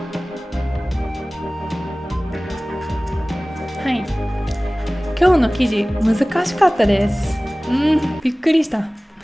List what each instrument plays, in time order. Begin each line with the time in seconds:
Already playing: tonewheel organ D#4 G#4, ambient pad D#4 G#4 C5 G#5
0.11 tonewheel organ G#3 C4 D#4, snare, closed hi-hat
0.16 tonewheel organ C5
0.37 closed hi-hat
0.52 upright bass C2, flute F5, snare, closed hi-hat
0.75 kick
0.87 tonewheel organ G3 A#3
0.91 upright bass D#2, tonewheel organ D#4, ambient pad G4 A#4 G5, flute G5, kick, closed hi-hat
0.97 tonewheel organ G4
1.15 closed hi-hat
1.31 flute A#5, closed hi-hat
1.70 snare, closed hi-hat
2.10 upright bass F2, flute C6, kick, closed hi-hat
2.35 snare
2.50 upright bass D#2, flute A#5, closed hi-hat
2.89 kick, closed hi-hat
3.12 kick
3.27 tonewheel organ G3 A#3 D#4, flute G5, snare, closed hi-hat
3.32 tonewheel organ C5
3.68 closed hi-hat
4.05 upright bass G#1, tonewheel organ G#3 C4, ambient pad G#4 C5 G#5, flute G#5, closed hi-hat
4.11 tonewheel organ D#4 G#4
4.47 flute F5, kick, closed hi-hat
4.87 flute D#5, snare, closed hi-hat
5.26 upright bass A#1, kick, closed hi-hat
5.51 snare
5.65 closed hi-hat
5.89 kick
6.05 snare, closed hi-hat
6.30 snare
6.43 tonewheel organ G#3 C4 D#4, snare, closed hi-hat
6.49 tonewheel organ C5
6.67 closed hi-hat
6.83 upright bass C2, flute F5, snare, closed hi-hat
7.07 kick
7.19 tonewheel organ G3 A#3
7.23 upright bass D#2, ambient pad D#4 G4 A#4 G5, tonewheel organ D#4, flute G5, kick, closed hi-hat
7.29 tonewheel organ G4
7.47 closed hi-hat
7.63 flute A#5, closed hi-hat
8.02 snare, closed hi-hat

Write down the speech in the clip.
はい。今日の記事難しかったです。うんびっくりした。